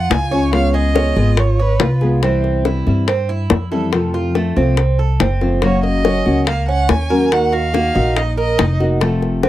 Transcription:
Already playing: F4 F#5
0.10 C#2 G#5, high bongo, low bongo
0.31 G#3 C#4 F4 C#5, high bongo
0.52 C#3 G#3 B3 F4 G#4 F5, high bongo
0.74 G#4 D#5, high bongo
0.95 G#3 B3 C#4 F4 G#4, high bongo
1.16 G#1 G#3 B3 F4 G#4, high bongo
1.37 C#5, muted nylon-string guitar stroke, high bongo
1.59 B4 C#5
1.80 C2 F4, high bongo, low bongo
2.01 G#3 B3 F4 G#4, high bongo
2.23 C3 E3 G3 C4 E4, high bongo
2.44 high bongo
2.65 E3 G3 C4 E4, high bongo
2.87 G2 E3 G3 C4 E4, high bongo
3.08 C4, muted nylon-string guitar stroke, high bongo
3.29 E4
3.50 F2, high bongo, low bongo
3.71 E3 G3 C4 E4 A4, high bongo
3.93 C3 F3 A3 C4 F4, high bongo
4.14 F4, high bongo
4.35 F3 A3 C4 F4, high bongo
4.56 C2 F3 A3 C4 F4, high bongo
4.77 muted nylon-string guitar stroke, high bongo
4.99 A4
5.20 F#1 C4, high bongo, low bongo
5.41 F3 A3 C4 F4, high bongo
5.62 C#3 F#3 A#3 C#4 F#4 C#5, high bongo
5.83 D#5, high bongo
6.05 F#3 A#3 C#4 F#4, high bongo
6.26 C#2 F#3 A#3 C#4 F#4, high bongo
6.47 A#3 F5, muted nylon-string guitar stroke, high bongo
6.68 C#4 F#5
6.89 D#2 G#5, high bongo, low bongo
7.10 F#3 A#3 C#4 F#4 A#4, high bongo
7.32 D#3 A#3 D#4 F#4 F#5, high bongo
7.52 F#4 F5, high bongo
7.74 D#3 A#3 D#4 F#4, high bongo
7.95 A#1 A#3 D#4 F#4, high bongo
8.17 D#5, muted nylon-string guitar stroke, high bongo
8.37 A#4 D#5
8.58 F1 D#4, high bongo, low bongo
8.80 A#3 D#4 F#4, high bongo
9.01 C3 F3 A3 C4 F4, high bongo
9.22 high bongo
9.43 F3 A3 C4 F4, high bongo

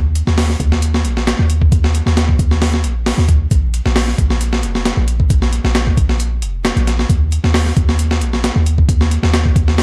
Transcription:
Already playing: D#2
0.15 closed hi-hat
0.27 D#2, snare
0.38 snare, open hi-hat
0.50 snare
0.60 D#2, kick, closed hi-hat
0.72 snare
0.82 closed hi-hat
0.94 snare
1.05 A#1, closed hi-hat
1.17 snare
1.27 snare, closed hi-hat
1.39 D#2
1.50 closed hi-hat
1.62 kick
1.72 D#2, kick, closed hi-hat
1.84 snare
1.95 closed hi-hat
2.06 D#2, snare
2.17 snare, closed hi-hat
2.29 kick
2.39 D#2, kick, closed hi-hat
2.51 snare
2.62 snare, open hi-hat
2.74 snare
2.84 A#1, closed hi-hat
3.06 snare, open hi-hat
3.18 D#2, snare
3.29 kick, closed hi-hat
3.51 A#1, kick, closed hi-hat
3.74 closed hi-hat
3.86 A#1, snare
3.96 snare, open hi-hat
4.08 snare
4.18 A#1, kick, closed hi-hat
4.30 snare
4.41 closed hi-hat
4.53 snare
4.63 F1, closed hi-hat
4.75 snare
4.85 snare, closed hi-hat
4.97 A#1
5.08 closed hi-hat
5.20 kick
5.30 A#1, kick, closed hi-hat
5.42 snare
5.53 closed hi-hat
5.64 A#1, snare
5.75 snare, closed hi-hat
5.87 kick
5.97 A#1, kick, closed hi-hat
6.09 snare
6.20 closed hi-hat
6.42 F1, closed hi-hat
6.65 snare, closed hi-hat
6.76 A#1, closed hi-hat
6.87 snare, closed hi-hat
6.99 snare
7.09 D#2, kick, closed hi-hat
7.32 closed hi-hat
7.44 D#2, snare
7.54 snare, open hi-hat
7.66 snare
7.77 D#2, kick, closed hi-hat
7.89 snare
7.99 closed hi-hat
8.11 snare
8.21 A#1, closed hi-hat
8.33 snare
8.44 snare, closed hi-hat
8.56 D#2
8.66 closed hi-hat
8.78 kick
8.89 D#2, kick, closed hi-hat
9.01 snare
9.11 closed hi-hat
9.23 D#2, snare
9.34 snare, closed hi-hat
9.45 kick
9.56 D#2, kick, closed hi-hat
9.68 snare
9.78 snare, open hi-hat

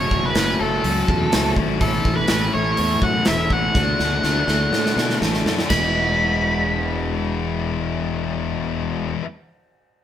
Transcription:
Already playing: F#2 F#3 A3 C#4 F#4 C#5
0.11 F#1, kick
0.26 B4
0.35 F#1 F#3 A3 C#4 F#4, snare, open hi-hat
0.60 F#1 F#3 A3 C#4 F#4 A4
0.83 C#2 F#3 A3 C#4 F#4, open hi-hat
1.08 E2 C#4, kick
1.31 C#2 F#3 A3 C#4 F#4, snare, open hi-hat
1.56 G#1 F#3 A3 C#4 F#4, kick
1.80 A1 A2 E3 A3 C#4 E4 A4, kick, open hi-hat
2.05 A1, kick
2.16 B4
2.28 A1 A2 E3 A3 C#4 E4, snare, open hi-hat
2.53 A1 A2 E3 A3 C#4 E4 C#5
2.77 E2 A2 E3 A3 C#4 E4, open hi-hat
3.02 F#2 C#4 F#5, kick
3.25 E1 A2 E3 A3 C#4 E4 E5, snare, open hi-hat
3.50 A1 A2 E3 A3 C#4 E4 F#5, kick
3.75 D2 D3 A3 D4 F#4, kick, snare
3.99 D2, snare
4.23 D2 D3 A3 D4 F#4, snare
4.48 D2 D3 A3 D4 F#4, snare
4.71 A2 D3 A3 D4 F#4, snare
4.86 snare
4.96 B2 D4, snare
5.10 snare
5.22 A1 D3 A3 D4 F#4, snare
5.33 snare
5.45 F#2 D3 A3, snare
5.50 D4 F#4
5.59 snare
5.69 E1 E2 B2 E3 G#3 B5, kick, snare, crash
5.74 B3 E4

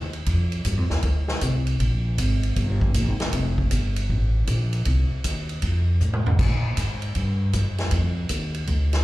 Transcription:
Already playing: D#2
0.13 ride
0.26 F2, kick, ride
0.52 ride
0.65 G2, kick, hi-hat pedal, ride
0.77 F2
0.90 D#2, snare
1.02 D2, kick, ride
1.28 snare
1.41 C2, kick, hi-hat pedal, ride
1.67 ride
1.80 A#1, kick, ride
2.18 G#1, kick, hi-hat pedal, ride
2.43 ride
2.56 G1, kick, ride
2.81 kick
2.94 A#1, kick, hi-hat pedal, ride
3.08 G#1
3.20 snare, ride
3.33 F1, kick, ride
3.58 kick
3.71 G1, kick, hi-hat pedal, ride
3.96 ride
4.09 A1, kick
4.47 A#1, kick, hi-hat pedal, ride
4.73 ride
4.85 C2, kick, ride
5.10 muted upright bass stroke
5.24 D#2, kick, hi-hat pedal, ride
5.49 ride
5.62 F2, kick, ride
6.00 A2, hi-hat pedal
6.13 mid tom
6.26 floor tom
6.39 A#2, kick, crash
6.77 G#2, kick, hi-hat pedal, ride
7.02 ride
7.15 G2, kick, ride
7.53 F#2, kick, hi-hat pedal, ride
7.78 snare, ride
7.91 F2, kick, ride
8.29 D#2, kick, hi-hat pedal, ride
8.54 ride
8.67 D2, kick, ride
8.93 snare, ride

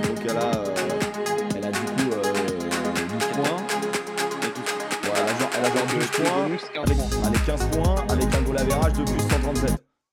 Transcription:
Already playing: B2 D#3 G#3 D#4 G#4 D#5, riser
0.04 G#4, kick, clap, closed hi-hat
0.16 G#3, closed hi-hat
0.28 G#1 G#4, open hi-hat
0.41 G#1 G#3, closed hi-hat
0.53 G#3, kick, closed hi-hat
0.65 G#3, closed hi-hat
0.77 F#1 F#4, clap, open hi-hat
0.89 G#1 G#3, closed hi-hat
1.02 F4 G#4, kick, clap, closed hi-hat
1.14 G#3, closed hi-hat
1.26 G#1 G#4, open hi-hat
1.38 G#2 G#3, closed hi-hat
1.50 G#3, kick, closed hi-hat
1.63 G#3, closed hi-hat
1.75 G#1 F#4, clap, open hi-hat
1.87 G#1 G#3, closed hi-hat
1.99 G#4, kick, clap, closed hi-hat
2.11 G#3, open hi-hat
2.24 G#1 G#4, open hi-hat
2.36 G#1 G#3, clap, closed hi-hat
2.48 G#3, kick, closed hi-hat
2.60 G#3, closed hi-hat
2.72 F#1 F#4, clap, open hi-hat
2.85 G#1 G#3, closed hi-hat
2.97 C#3 F3 G#3 G#4, kick, clap, closed hi-hat
3.09 G#3, closed hi-hat
3.21 C#2 G#4, clap, open hi-hat
3.33 G#1 G#3, closed hi-hat
3.46 G#4, kick, clap, closed hi-hat
3.58 G#3, closed hi-hat
3.70 C#2 G#4, clap, open hi-hat
3.82 C#2 G#3, closed hi-hat
3.94 G#4, kick, clap, closed hi-hat
4.07 G#3, closed hi-hat
4.19 C#2 G#4, clap, open hi-hat
4.31 C#2 G#3, closed hi-hat
4.43 G#4, kick, clap, closed hi-hat
4.55 G#3, closed hi-hat
4.67 B1 G#4, clap, open hi-hat
4.80 C#2 G#3, closed hi-hat
4.92 B2 D#3 F#3 D#4 F#4 G#4, kick, clap, closed hi-hat
5.04 G#3, clap, closed hi-hat
5.16 B1 G#4, clap, open hi-hat
5.29 F#1 G#3, clap, closed hi-hat
5.41 G#4, kick, clap, closed hi-hat
5.53 G#3, clap, closed hi-hat
5.65 B1 G#4, clap, open hi-hat
5.77 B1 G#3, clap, closed hi-hat
5.89 G#4, kick, clap, closed hi-hat
6.02 G#3, clap, open hi-hat
6.14 F#1 G#4, clap, open hi-hat
6.26 B1 G#3, kick, clap, closed hi-hat
6.38 high tom
6.51 high tom
6.63 mid tom
6.75 mid tom
6.87 B2 D#3 G#3 D#4 G#4, kick, closed hi-hat, crash, impact, shaker
6.99 G#3, closed hi-hat, shaker
7.12 G#1 G#4, open hi-hat
7.24 G#2 G#3, closed hi-hat, shaker
7.36 G#3, kick, clap, closed hi-hat, shaker
7.48 G#3, shaker
7.60 G#1 F#4, open hi-hat
7.72 G#1 G#3, closed hi-hat, shaker
7.84 G#3, kick, closed hi-hat, shaker
7.96 G#4, closed hi-hat, shaker
8.09 D#2 G#3, open hi-hat
8.21 G#1 G#3, closed hi-hat, shaker
8.33 A#4, kick, clap, closed hi-hat, shaker
8.46 G#3, shaker
8.58 F#1 G#3, open hi-hat
8.70 G#1 C#5, closed hi-hat, shaker
8.82 G#3 F4, kick, closed hi-hat, shaker
8.94 G#3, closed hi-hat, shaker
9.07 G#1 G#3, open hi-hat
9.19 G#2 G#4, closed hi-hat, shaker
9.31 G#3, kick, clap, closed hi-hat, shaker
9.43 G#3, closed hi-hat, shaker
9.55 G#1 G#4, open hi-hat
9.68 G#1 G#3, closed hi-hat, shaker

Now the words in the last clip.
Donc elle a, euh, elle a du coup euh, 12 points. 14. Euh, 12 Ouais, elle a genre, elle a genre Avec, euh, 12 tous les points. bonus, 15 avec points. allez, 15 points, Ouais. avec un goal average de plus 137.